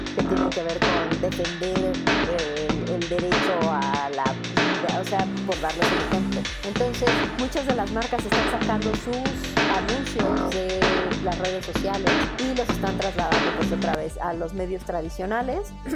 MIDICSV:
0, 0, Header, 1, 3, 480
1, 0, Start_track
1, 0, Key_signature, -4, "minor"
1, 0, Tempo, 625000
1, 147, Time_signature, 4, 2, 24, 8
1, 10711, End_track
2, 0, Start_track
2, 0, Title_t, "Upright bass"
2, 0, Program_c, 0, 32
2, 0, Note_on_c, 0, 31, 94
2, 114, Note_off_c, 0, 31, 0
2, 151, Note_on_c, 0, 29, 111
2, 353, Note_off_c, 0, 29, 0
2, 858, Note_on_c, 0, 32, 94
2, 1065, Note_off_c, 0, 32, 0
2, 1350, Note_on_c, 0, 29, 98
2, 1670, Note_off_c, 0, 29, 0
2, 2071, Note_on_c, 0, 34, 113
2, 2273, Note_off_c, 0, 34, 0
2, 2778, Note_on_c, 0, 36, 89
2, 2986, Note_off_c, 0, 36, 0
2, 3271, Note_on_c, 0, 34, 98
2, 3473, Note_off_c, 0, 34, 0
2, 3753, Note_on_c, 0, 34, 92
2, 3992, Note_off_c, 0, 34, 0
2, 3992, Note_on_c, 0, 36, 101
2, 4193, Note_off_c, 0, 36, 0
2, 4699, Note_on_c, 0, 36, 97
2, 4906, Note_off_c, 0, 36, 0
2, 5191, Note_on_c, 0, 34, 93
2, 5510, Note_off_c, 0, 34, 0
2, 5911, Note_on_c, 0, 29, 106
2, 6113, Note_off_c, 0, 29, 0
2, 6619, Note_on_c, 0, 32, 101
2, 6826, Note_off_c, 0, 32, 0
2, 7110, Note_on_c, 0, 29, 97
2, 7312, Note_off_c, 0, 29, 0
2, 7592, Note_on_c, 0, 31, 93
2, 7794, Note_off_c, 0, 31, 0
2, 7831, Note_on_c, 0, 29, 115
2, 8033, Note_off_c, 0, 29, 0
2, 8538, Note_on_c, 0, 32, 97
2, 8745, Note_off_c, 0, 32, 0
2, 9030, Note_on_c, 0, 29, 96
2, 9350, Note_off_c, 0, 29, 0
2, 9750, Note_on_c, 0, 34, 111
2, 9953, Note_off_c, 0, 34, 0
2, 10457, Note_on_c, 0, 36, 93
2, 10665, Note_off_c, 0, 36, 0
2, 10711, End_track
3, 0, Start_track
3, 0, Title_t, "Drums"
3, 50, Note_on_c, 9, 42, 49
3, 126, Note_off_c, 9, 42, 0
3, 148, Note_on_c, 9, 36, 126
3, 149, Note_on_c, 9, 42, 85
3, 225, Note_off_c, 9, 36, 0
3, 226, Note_off_c, 9, 42, 0
3, 283, Note_on_c, 9, 42, 39
3, 360, Note_off_c, 9, 42, 0
3, 397, Note_on_c, 9, 42, 75
3, 474, Note_off_c, 9, 42, 0
3, 532, Note_on_c, 9, 42, 58
3, 609, Note_off_c, 9, 42, 0
3, 628, Note_on_c, 9, 38, 118
3, 638, Note_on_c, 9, 42, 101
3, 705, Note_off_c, 9, 38, 0
3, 715, Note_off_c, 9, 42, 0
3, 855, Note_on_c, 9, 36, 96
3, 868, Note_on_c, 9, 42, 71
3, 932, Note_off_c, 9, 36, 0
3, 945, Note_off_c, 9, 42, 0
3, 1013, Note_on_c, 9, 42, 53
3, 1090, Note_off_c, 9, 42, 0
3, 1111, Note_on_c, 9, 42, 85
3, 1187, Note_off_c, 9, 42, 0
3, 1253, Note_on_c, 9, 42, 38
3, 1329, Note_off_c, 9, 42, 0
3, 1348, Note_on_c, 9, 36, 97
3, 1350, Note_on_c, 9, 42, 85
3, 1424, Note_off_c, 9, 36, 0
3, 1426, Note_off_c, 9, 42, 0
3, 1490, Note_on_c, 9, 42, 57
3, 1567, Note_off_c, 9, 42, 0
3, 1588, Note_on_c, 9, 42, 104
3, 1589, Note_on_c, 9, 38, 115
3, 1665, Note_off_c, 9, 38, 0
3, 1665, Note_off_c, 9, 42, 0
3, 1716, Note_on_c, 9, 36, 102
3, 1722, Note_on_c, 9, 42, 38
3, 1792, Note_off_c, 9, 36, 0
3, 1799, Note_off_c, 9, 42, 0
3, 1832, Note_on_c, 9, 42, 91
3, 1908, Note_off_c, 9, 42, 0
3, 1969, Note_on_c, 9, 42, 50
3, 2046, Note_off_c, 9, 42, 0
3, 2068, Note_on_c, 9, 36, 119
3, 2069, Note_on_c, 9, 42, 84
3, 2145, Note_off_c, 9, 36, 0
3, 2145, Note_off_c, 9, 42, 0
3, 2202, Note_on_c, 9, 42, 38
3, 2279, Note_off_c, 9, 42, 0
3, 2316, Note_on_c, 9, 42, 75
3, 2393, Note_off_c, 9, 42, 0
3, 2447, Note_on_c, 9, 36, 100
3, 2453, Note_on_c, 9, 42, 57
3, 2524, Note_off_c, 9, 36, 0
3, 2530, Note_off_c, 9, 42, 0
3, 2548, Note_on_c, 9, 38, 120
3, 2558, Note_on_c, 9, 42, 97
3, 2625, Note_off_c, 9, 38, 0
3, 2635, Note_off_c, 9, 42, 0
3, 2776, Note_on_c, 9, 36, 102
3, 2788, Note_on_c, 9, 42, 71
3, 2853, Note_off_c, 9, 36, 0
3, 2865, Note_off_c, 9, 42, 0
3, 2934, Note_on_c, 9, 42, 54
3, 3011, Note_off_c, 9, 42, 0
3, 3024, Note_on_c, 9, 36, 94
3, 3032, Note_on_c, 9, 42, 84
3, 3100, Note_off_c, 9, 36, 0
3, 3109, Note_off_c, 9, 42, 0
3, 3173, Note_on_c, 9, 42, 36
3, 3250, Note_off_c, 9, 42, 0
3, 3269, Note_on_c, 9, 36, 99
3, 3271, Note_on_c, 9, 42, 87
3, 3345, Note_off_c, 9, 36, 0
3, 3348, Note_off_c, 9, 42, 0
3, 3411, Note_on_c, 9, 42, 59
3, 3488, Note_off_c, 9, 42, 0
3, 3509, Note_on_c, 9, 42, 104
3, 3510, Note_on_c, 9, 38, 122
3, 3586, Note_off_c, 9, 42, 0
3, 3587, Note_off_c, 9, 38, 0
3, 3644, Note_on_c, 9, 42, 39
3, 3721, Note_off_c, 9, 42, 0
3, 3753, Note_on_c, 9, 42, 87
3, 3830, Note_off_c, 9, 42, 0
3, 3891, Note_on_c, 9, 42, 50
3, 3968, Note_off_c, 9, 42, 0
3, 3990, Note_on_c, 9, 36, 126
3, 3991, Note_on_c, 9, 42, 80
3, 4066, Note_off_c, 9, 36, 0
3, 4068, Note_off_c, 9, 42, 0
3, 4125, Note_on_c, 9, 42, 39
3, 4202, Note_off_c, 9, 42, 0
3, 4238, Note_on_c, 9, 42, 75
3, 4315, Note_off_c, 9, 42, 0
3, 4374, Note_on_c, 9, 42, 56
3, 4451, Note_off_c, 9, 42, 0
3, 4470, Note_on_c, 9, 38, 118
3, 4480, Note_on_c, 9, 42, 99
3, 4547, Note_off_c, 9, 38, 0
3, 4557, Note_off_c, 9, 42, 0
3, 4607, Note_on_c, 9, 42, 37
3, 4683, Note_off_c, 9, 42, 0
3, 4697, Note_on_c, 9, 36, 101
3, 4709, Note_on_c, 9, 42, 72
3, 4773, Note_off_c, 9, 36, 0
3, 4786, Note_off_c, 9, 42, 0
3, 4854, Note_on_c, 9, 42, 55
3, 4931, Note_off_c, 9, 42, 0
3, 4952, Note_on_c, 9, 42, 85
3, 5029, Note_off_c, 9, 42, 0
3, 5093, Note_on_c, 9, 42, 38
3, 5170, Note_off_c, 9, 42, 0
3, 5188, Note_on_c, 9, 36, 98
3, 5190, Note_on_c, 9, 42, 84
3, 5265, Note_off_c, 9, 36, 0
3, 5267, Note_off_c, 9, 42, 0
3, 5331, Note_on_c, 9, 42, 56
3, 5407, Note_off_c, 9, 42, 0
3, 5429, Note_on_c, 9, 42, 100
3, 5430, Note_on_c, 9, 38, 118
3, 5506, Note_off_c, 9, 38, 0
3, 5506, Note_off_c, 9, 42, 0
3, 5556, Note_on_c, 9, 36, 100
3, 5563, Note_on_c, 9, 42, 37
3, 5633, Note_off_c, 9, 36, 0
3, 5640, Note_off_c, 9, 42, 0
3, 5672, Note_on_c, 9, 42, 90
3, 5749, Note_off_c, 9, 42, 0
3, 5811, Note_on_c, 9, 42, 51
3, 5888, Note_off_c, 9, 42, 0
3, 5909, Note_on_c, 9, 36, 120
3, 5910, Note_on_c, 9, 42, 85
3, 5986, Note_off_c, 9, 36, 0
3, 5987, Note_off_c, 9, 42, 0
3, 6044, Note_on_c, 9, 42, 39
3, 6121, Note_off_c, 9, 42, 0
3, 6158, Note_on_c, 9, 42, 76
3, 6234, Note_off_c, 9, 42, 0
3, 6287, Note_on_c, 9, 36, 98
3, 6293, Note_on_c, 9, 42, 56
3, 6364, Note_off_c, 9, 36, 0
3, 6370, Note_off_c, 9, 42, 0
3, 6389, Note_on_c, 9, 38, 125
3, 6399, Note_on_c, 9, 42, 100
3, 6466, Note_off_c, 9, 38, 0
3, 6476, Note_off_c, 9, 42, 0
3, 6616, Note_on_c, 9, 36, 98
3, 6628, Note_on_c, 9, 42, 72
3, 6693, Note_off_c, 9, 36, 0
3, 6705, Note_off_c, 9, 42, 0
3, 6773, Note_on_c, 9, 42, 55
3, 6850, Note_off_c, 9, 42, 0
3, 6863, Note_on_c, 9, 36, 100
3, 6871, Note_on_c, 9, 42, 82
3, 6940, Note_off_c, 9, 36, 0
3, 6948, Note_off_c, 9, 42, 0
3, 7012, Note_on_c, 9, 42, 38
3, 7089, Note_off_c, 9, 42, 0
3, 7108, Note_on_c, 9, 36, 100
3, 7109, Note_on_c, 9, 42, 86
3, 7184, Note_off_c, 9, 36, 0
3, 7186, Note_off_c, 9, 42, 0
3, 7250, Note_on_c, 9, 42, 55
3, 7326, Note_off_c, 9, 42, 0
3, 7348, Note_on_c, 9, 42, 97
3, 7349, Note_on_c, 9, 38, 124
3, 7425, Note_off_c, 9, 38, 0
3, 7425, Note_off_c, 9, 42, 0
3, 7483, Note_on_c, 9, 42, 40
3, 7559, Note_off_c, 9, 42, 0
3, 7592, Note_on_c, 9, 42, 89
3, 7669, Note_off_c, 9, 42, 0
3, 7730, Note_on_c, 9, 42, 50
3, 7807, Note_off_c, 9, 42, 0
3, 7829, Note_on_c, 9, 36, 123
3, 7830, Note_on_c, 9, 42, 85
3, 7906, Note_off_c, 9, 36, 0
3, 7907, Note_off_c, 9, 42, 0
3, 7963, Note_on_c, 9, 42, 37
3, 8040, Note_off_c, 9, 42, 0
3, 8077, Note_on_c, 9, 42, 74
3, 8154, Note_off_c, 9, 42, 0
3, 8213, Note_on_c, 9, 42, 57
3, 8290, Note_off_c, 9, 42, 0
3, 8309, Note_on_c, 9, 38, 118
3, 8319, Note_on_c, 9, 42, 99
3, 8386, Note_off_c, 9, 38, 0
3, 8396, Note_off_c, 9, 42, 0
3, 8535, Note_on_c, 9, 36, 96
3, 8547, Note_on_c, 9, 42, 70
3, 8612, Note_off_c, 9, 36, 0
3, 8624, Note_off_c, 9, 42, 0
3, 8693, Note_on_c, 9, 42, 53
3, 8770, Note_off_c, 9, 42, 0
3, 8791, Note_on_c, 9, 42, 84
3, 8867, Note_off_c, 9, 42, 0
3, 8933, Note_on_c, 9, 42, 37
3, 9009, Note_off_c, 9, 42, 0
3, 9027, Note_on_c, 9, 36, 96
3, 9030, Note_on_c, 9, 42, 83
3, 9104, Note_off_c, 9, 36, 0
3, 9107, Note_off_c, 9, 42, 0
3, 9170, Note_on_c, 9, 42, 55
3, 9247, Note_off_c, 9, 42, 0
3, 9268, Note_on_c, 9, 42, 98
3, 9269, Note_on_c, 9, 38, 117
3, 9345, Note_off_c, 9, 42, 0
3, 9346, Note_off_c, 9, 38, 0
3, 9395, Note_on_c, 9, 36, 103
3, 9403, Note_on_c, 9, 42, 39
3, 9472, Note_off_c, 9, 36, 0
3, 9479, Note_off_c, 9, 42, 0
3, 9512, Note_on_c, 9, 42, 91
3, 9589, Note_off_c, 9, 42, 0
3, 9650, Note_on_c, 9, 42, 52
3, 9726, Note_off_c, 9, 42, 0
3, 9748, Note_on_c, 9, 36, 118
3, 9749, Note_on_c, 9, 42, 85
3, 9825, Note_off_c, 9, 36, 0
3, 9826, Note_off_c, 9, 42, 0
3, 9882, Note_on_c, 9, 42, 38
3, 9959, Note_off_c, 9, 42, 0
3, 9996, Note_on_c, 9, 42, 73
3, 10073, Note_off_c, 9, 42, 0
3, 10126, Note_on_c, 9, 36, 99
3, 10132, Note_on_c, 9, 42, 58
3, 10203, Note_off_c, 9, 36, 0
3, 10208, Note_off_c, 9, 42, 0
3, 10228, Note_on_c, 9, 38, 118
3, 10238, Note_on_c, 9, 42, 99
3, 10305, Note_off_c, 9, 38, 0
3, 10315, Note_off_c, 9, 42, 0
3, 10455, Note_on_c, 9, 36, 103
3, 10467, Note_on_c, 9, 42, 72
3, 10532, Note_off_c, 9, 36, 0
3, 10543, Note_off_c, 9, 42, 0
3, 10612, Note_on_c, 9, 42, 55
3, 10689, Note_off_c, 9, 42, 0
3, 10711, End_track
0, 0, End_of_file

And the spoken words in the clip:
que tienen que ver con defender el, derecho a la vida, o sea, por darles un ejemplo. Entonces, muchas de las marcas están sacando sus anuncios de las redes sociales y los están trasladando pues otra vez a los medios tradicionales,